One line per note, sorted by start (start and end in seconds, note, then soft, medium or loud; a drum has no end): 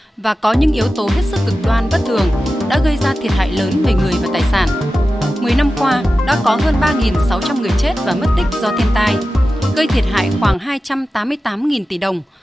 0.53 0.64 C2 medium
0.53 1.88 A#3 medium
0.53 0.61 C4 medium
0.53 1.88 D4 medium
0.53 1.89 D#4 medium
0.53 1.89 G4 medium
0.53 kick loud
0.53 closed hi-hat soft
0.68 closed hi-hat soft
0.81 0.91 G2 loud
0.81 0.86 C4 medium
0.81 open hi-hat loud
0.96 closed hi-hat medium
1.08 kick loud
1.08 snare loud
1.08 closed hi-hat soft
1.23 closed hi-hat soft
1.36 1.55 G2 medium
1.36 open hi-hat medium
1.51 closed hi-hat soft
1.51 low conga medium
1.64 1.74 C3 loud
1.64 1.75 C4 medium
1.64 kick loud
1.64 closed hi-hat soft
1.78 1.85 G4 medium
1.78 closed hi-hat soft
1.91 2.01 F2 medium
1.91 2.43 A#3 medium
1.91 1.96 C4 medium
1.91 2.43 D4 medium
1.91 2.44 D#4 medium
1.91 2.44 G4 loud
1.91 open hi-hat loud
2.05 2.16 C5 medium
2.05 closed hi-hat soft
2.18 kick loud
2.18 snare loud
2.18 closed hi-hat soft
2.33 2.51 C2 medium
2.33 2.38 G3 medium
2.33 closed hi-hat soft
2.46 2.61 A#3 medium
2.46 2.57 C4 medium
2.46 2.61 D4 medium
2.46 2.61 D#4 medium
2.46 2.61 G4 medium
2.46 open hi-hat medium
2.60 2.70 G2 loud
2.60 closed hi-hat soft
2.60 high conga medium
2.73 2.84 C2 loud
2.73 4.08 A#3 medium
2.73 2.81 C4 medium
2.73 4.08 D4 medium
2.73 4.09 D#4 medium
2.73 4.09 G4 medium
2.73 kick loud
2.73 closed hi-hat soft
2.88 closed hi-hat soft
3.01 3.11 G2 loud
3.01 3.06 C4 medium
3.01 open hi-hat loud
3.16 closed hi-hat soft
3.29 kick loud
3.29 snare loud
3.29 closed hi-hat soft
3.44 closed hi-hat soft
3.57 3.76 G2 medium
3.57 open hi-hat medium
3.71 closed hi-hat soft
3.71 low conga medium
3.84 3.94 C3 medium
3.84 3.95 C4 medium
3.84 kick loud
3.84 closed hi-hat soft
3.98 4.07 C3 medium
3.98 4.05 G4 medium
3.98 snare soft
3.98 closed hi-hat soft
3.98 low conga medium
4.11 4.21 C2 medium
4.11 4.63 A#3 medium
4.11 4.16 C4 medium
4.11 4.63 D4 medium
4.11 4.64 D#4 medium
4.11 4.64 G4 loud
4.11 open hi-hat loud
4.26 4.36 C5 medium
4.26 closed hi-hat soft
4.39 kick loud
4.39 snare loud
4.39 closed hi-hat soft
4.53 4.72 F1 medium
4.53 4.58 G3 medium
4.53 closed hi-hat soft
4.66 4.81 G#3 medium
4.66 4.81 C4 medium
4.66 4.81 D#4 medium
4.66 4.78 F4 medium
4.66 4.82 G4 loud
4.66 open hi-hat medium
4.81 4.90 D3 medium
4.81 closed hi-hat soft
4.81 high conga medium
4.93 5.04 F2 loud
4.93 6.28 G#3 medium
4.93 6.29 C4 medium
4.93 6.29 D#4 medium
4.93 5.02 F4 medium
4.93 6.29 G4 medium
4.93 kick loud
4.93 closed hi-hat soft
5.09 closed hi-hat soft
5.21 5.31 D3 loud
5.21 5.26 F4 medium
5.21 open hi-hat loud
5.36 closed hi-hat soft
5.49 kick loud
5.49 snare loud
5.49 closed hi-hat soft
5.64 closed hi-hat soft
5.77 5.96 D3 medium
5.77 open hi-hat medium
5.91 closed hi-hat soft
5.91 low conga medium
6.04 6.14 F1 loud
6.04 6.15 F4 medium
6.04 kick loud
6.04 closed hi-hat soft
6.19 6.25 C5 medium
6.19 closed hi-hat soft
6.31 6.42 A#2 medium
6.31 6.84 G#3 medium
6.31 6.84 C4 medium
6.31 6.84 D#4 medium
6.31 6.36 F4 medium
6.31 6.84 G4 loud
6.31 open hi-hat loud
6.46 6.56 F5 medium
6.46 closed hi-hat soft
6.60 kick loud
6.60 snare loud
6.60 closed hi-hat soft
6.73 6.92 D#2 loud
6.73 6.78 C4 medium
6.73 closed hi-hat soft
6.87 7.02 A#3 medium
6.87 7.02 D4 medium
6.87 6.98 D#4 medium
6.87 7.02 G4 medium
6.87 open hi-hat medium
7.01 7.10 A#1 loud
7.01 closed hi-hat soft
7.01 high conga medium
7.13 7.24 D#2 loud
7.13 8.49 A#3 medium
7.13 7.22 D#4 medium
7.13 8.49 F4 medium
7.13 8.50 G4 medium
7.13 8.49 D5 medium
7.13 kick loud
7.13 closed hi-hat soft
7.29 closed hi-hat soft
7.42 7.52 C3 loud
7.42 7.47 D#4 medium
7.42 open hi-hat loud
7.56 closed hi-hat soft
7.69 kick loud
7.69 snare loud
7.69 closed hi-hat soft
7.84 closed hi-hat soft
7.97 8.16 C3 medium
7.97 open hi-hat medium
8.11 closed hi-hat soft
8.11 low conga medium
8.24 8.34 D#1 medium
8.24 8.35 D#4 medium
8.24 kick loud
8.24 closed hi-hat soft
8.39 8.48 D#1 medium
8.39 8.46 A#4 medium
8.39 snare soft
8.39 closed hi-hat soft
8.39 low conga medium
8.52 9.04 A#3 medium
8.52 8.57 D#4 medium
8.52 9.04 F4 medium
8.52 9.04 G4 loud
8.52 open hi-hat loud
8.66 8.77 D#5 medium
8.66 closed hi-hat soft
8.79 kick loud
8.79 snare loud
8.79 closed hi-hat soft
8.94 8.98 A#3 medium
8.94 closed hi-hat soft
9.07 9.17 G2 loud
9.07 9.22 A#3 medium
9.07 9.22 D4 medium
9.07 9.18 D#4 medium
9.07 9.22 F4 medium
9.07 9.22 G4 loud
9.07 open hi-hat medium
9.21 closed hi-hat soft
9.21 high conga medium
9.34 9.45 C2 loud
9.34 10.54 A#3 medium
9.34 9.42 C4 medium
9.34 10.54 D4 medium
9.34 10.54 D#4 medium
9.34 10.54 G4 medium
9.34 kick loud
9.34 closed hi-hat soft
9.49 closed hi-hat soft
9.62 9.72 G2 loud
9.62 9.67 C4 medium
9.62 open hi-hat medium
9.77 closed hi-hat soft
9.90 kick loud
9.90 snare loud
9.90 closed hi-hat soft
10.04 closed hi-hat soft
10.17 10.36 G2 medium
10.17 open hi-hat medium
10.31 closed hi-hat soft
10.31 low conga medium
10.45 10.54 C3 loud
10.45 10.54 C4 medium
10.45 kick loud
10.45 closed hi-hat soft